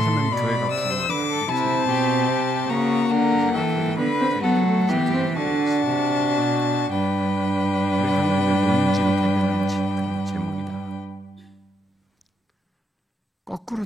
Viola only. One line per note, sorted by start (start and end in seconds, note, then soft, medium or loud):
1.49 2.71 C4 medium
2.70 3.98 A#3 medium
3.98 4.06 B3 medium
4.21 4.29 C4 medium
4.43 4.66 B3 medium
4.66 4.91 A3 medium
4.90 5.13 B3 medium
5.14 5.22 C4 medium
5.38 6.90 D4 medium
6.93 10.97 D4 medium